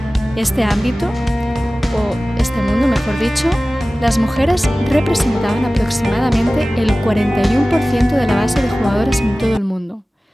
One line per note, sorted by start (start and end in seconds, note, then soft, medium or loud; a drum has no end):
0.00 0.33 C2 medium
0.00 0.16 A3 medium
0.15 0.42 A3 medium
0.15 kick loud
0.15 closed hi-hat medium
0.43 0.66 C2 medium
0.43 1.02 G3 medium
0.43 closed hi-hat medium
0.43 floor tom medium
0.71 0.94 C2 medium
0.71 kick medium
0.71 snare loud
0.71 clap medium
0.71 closed hi-hat medium
0.99 1.23 C2 medium
0.99 1.84 A#3 loud
0.99 closed hi-hat medium
1.14 snare soft
1.27 1.50 C2 medium
1.27 kick medium
1.27 closed hi-hat medium
1.56 1.79 C2 medium
1.56 closed hi-hat medium
1.56 floor tom medium
1.83 2.07 C2 medium
1.83 2.42 A#3 medium
1.83 kick loud
1.83 snare loud
1.83 clap medium
1.83 closed hi-hat medium
1.98 closed hi-hat soft
1.98 floor tom medium
2.12 2.40 A#1 medium
2.12 closed hi-hat medium
2.39 2.63 C2 medium
2.39 2.98 C4 medium
2.39 kick loud
2.39 closed hi-hat medium
2.68 2.91 C2 medium
2.68 closed hi-hat medium
2.68 floor tom medium
2.83 closed hi-hat soft
2.96 3.19 C2 medium
2.96 3.55 D4 loud
2.96 kick medium
2.96 snare medium
2.96 clap medium
2.96 closed hi-hat medium
3.24 3.47 C2 medium
3.24 closed hi-hat medium
3.39 snare soft
3.52 3.75 C2 medium
3.52 3.82 C4 loud
3.52 kick loud
3.52 closed hi-hat medium
3.80 4.03 D2 medium
3.80 4.11 A#3 medium
3.80 closed hi-hat medium
3.80 floor tom medium
4.08 4.31 C2 medium
4.08 4.39 C4 medium
4.08 kick medium
4.08 snare soft
4.36 4.59 F1 medium
4.36 4.96 A3 medium
4.36 mid tom medium
4.50 floor tom medium
4.64 4.87 G1 medium
4.64 5.44 G2 medium
4.64 5.44 D3 medium
4.64 4.95 A#3 medium
4.64 4.91 D4 medium
4.64 4.95 G4 medium
4.64 4.95 A4 medium
4.64 kick loud
4.64 splash medium
4.92 5.15 G1 medium
4.92 5.51 G3 medium
4.92 5.32 C4 medium
4.92 closed hi-hat medium
4.92 floor tom medium
5.06 5.26 A#3 medium
5.06 5.27 G4 medium
5.06 5.27 A4 medium
5.20 5.43 G1 medium
5.20 kick medium
5.20 snare loud
5.20 clap medium
5.20 closed hi-hat medium
5.34 5.86 A#3 medium
5.34 5.85 G4 medium
5.34 5.86 A4 medium
5.48 5.71 G1 medium
5.48 6.33 A#3 loud
5.48 5.62 D4 medium
5.48 closed hi-hat medium
5.76 5.99 G1 medium
5.76 kick loud
5.76 closed hi-hat medium
6.03 6.27 A1 medium
6.03 6.35 A#3 medium
6.03 6.18 D4 medium
6.03 6.35 G4 medium
6.03 6.35 A#4 medium
6.03 closed hi-hat medium
6.03 floor tom medium
6.32 6.55 G1 loud
6.32 6.63 A#3 medium
6.32 kick loud
6.32 snare loud
6.32 clap medium
6.32 closed hi-hat medium
6.47 6.77 A#3 medium
6.47 6.77 G4 medium
6.47 6.77 C5 medium
6.47 closed hi-hat soft
6.47 floor tom medium
6.60 6.83 F1 medium
6.60 6.92 A3 medium
6.60 6.74 C4 medium
6.60 closed hi-hat medium
6.88 7.11 G1 medium
6.88 7.69 G2 medium
6.88 7.69 D3 medium
6.88 7.19 G3 medium
6.88 7.19 B3 medium
6.88 7.15 D4 medium
6.88 7.19 F4 medium
6.88 7.19 G4 medium
6.88 kick loud
6.88 closed hi-hat medium
7.16 7.39 G1 medium
7.16 7.56 B3 medium
7.16 8.87 B3 medium
7.16 closed hi-hat medium
7.30 7.51 B3 medium
7.30 7.51 F4 medium
7.30 7.51 G4 medium
7.44 7.67 G1 medium
7.44 kick loud
7.44 snare loud
7.44 clap medium
7.44 closed hi-hat medium
7.59 8.10 B3 medium
7.59 8.10 F4 medium
7.59 8.10 G4 medium
7.72 7.95 G1 medium
7.72 7.86 D4 medium
7.72 closed hi-hat medium
7.87 snare soft
8.01 8.24 G1 medium
8.01 kick loud
8.01 closed hi-hat medium
8.28 8.52 A1 medium
8.28 8.59 B3 medium
8.28 8.42 B3 medium
8.28 8.59 F4 medium
8.28 8.60 A4 medium
8.28 closed hi-hat medium
8.28 floor tom medium
8.56 8.79 G1 medium
8.56 8.96 A#3 medium
8.56 kick medium
8.56 snare loud
8.56 clap medium
8.56 closed hi-hat medium
8.70 8.84 B3 medium
8.70 8.84 F4 medium
8.70 8.83 G4 medium
8.70 floor tom medium
8.84 9.31 C2 loud
8.84 9.57 G2 medium
8.84 9.43 A3 medium
8.84 9.41 C4 medium
8.84 9.41 D#4 medium
8.84 9.41 G4 medium
8.84 closed hi-hat medium
9.12 9.39 D#4 medium
9.12 kick loud
9.12 closed hi-hat medium
9.40 9.57 C2 medium
9.40 9.57 G3 medium
9.40 9.57 D4 medium
9.40 closed hi-hat medium
9.54 9.57 C4 medium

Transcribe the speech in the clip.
este ámbito, o este mundo, mejor dicho, las mujeres representaban aproximadamente el 41% de la base de jugadores en todo el mundo.